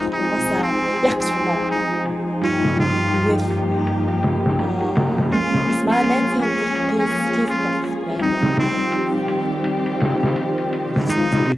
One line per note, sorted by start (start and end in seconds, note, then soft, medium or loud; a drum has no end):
0.00 8.16 F3 medium
0.00 11.52 F3 medium
0.00 2.38 G#3 medium
0.00 2.39 C4 medium
0.00 2.39 D#4 medium
0.00 5.27 D#4 medium
0.00 2.39 F4 medium
0.00 11.52 F4 medium
0.00 2.39 G#4 medium
0.13 0.58 D#4 medium
0.25 closed hi-hat medium
0.61 1.13 C4 medium
0.61 closed hi-hat medium
0.96 closed hi-hat medium
1.21 1.66 C4 medium
1.33 closed hi-hat medium
1.69 2.04 D#4 medium
1.69 closed hi-hat medium
2.06 closed hi-hat medium
2.41 5.28 G2 medium
2.41 5.27 G3 medium
2.41 8.17 A#3 medium
2.41 2.76 C#4 medium
2.41 5.28 D#4 medium
2.41 5.29 F4 medium
2.41 5.29 G4 medium
2.41 closed hi-hat medium
2.65 snare soft
2.78 3.30 F4 medium
2.78 snare soft
2.78 closed hi-hat medium
3.14 closed hi-hat medium
3.50 closed hi-hat medium
3.87 closed hi-hat medium
4.08 closed hi-hat soft
4.23 snare soft
4.23 closed hi-hat medium
4.46 snare soft
4.59 closed hi-hat medium
4.81 closed hi-hat soft
4.96 snare medium
4.96 closed hi-hat medium
5.18 snare soft
5.31 8.17 G#3 medium
5.31 8.17 A#3 medium
5.31 8.18 C#4 medium
5.31 5.83 F4 medium
5.31 8.18 G#4 medium
5.31 closed hi-hat medium
5.54 snare soft
5.68 closed hi-hat medium
5.91 6.36 F4 medium
6.04 closed hi-hat medium
6.39 6.92 C#4 medium
6.39 closed hi-hat medium
6.75 closed hi-hat medium
6.99 7.45 C#4 medium
7.11 closed hi-hat medium
7.48 7.82 F4 medium
7.48 closed hi-hat medium
7.84 closed hi-hat medium
8.19 11.52 D#3 medium
8.19 11.06 G3 medium
8.19 11.52 C4 medium
8.19 11.06 C4 medium
8.19 11.07 D#4 medium
8.19 8.55 D#4 medium
8.19 11.06 G4 medium
8.19 closed hi-hat medium
8.43 snare soft
8.56 9.09 C4 medium
8.56 snare soft
8.56 closed hi-hat medium
8.92 closed hi-hat medium
9.28 closed hi-hat medium
9.64 closed hi-hat medium
9.86 closed hi-hat soft
10.00 snare soft
10.00 closed hi-hat medium
10.23 snare soft
10.36 closed hi-hat medium
10.58 closed hi-hat soft
10.73 closed hi-hat medium
10.96 snare soft
11.08 11.52 G#3 medium
11.08 11.52 D#4 medium
11.08 11.52 F4 medium
11.08 closed hi-hat medium
11.08 shaker medium
11.32 snare soft
11.32 shaker soft
11.45 closed hi-hat medium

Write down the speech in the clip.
байхгүй угаасаа яг гэж вино авах юм. Тий. Тэгэл аа бас манай найзын тэр кейс кейсүүд бол бүр амар амар хэлээд юм л тэгэл би бүр хоол. Ярилцж байхдаа би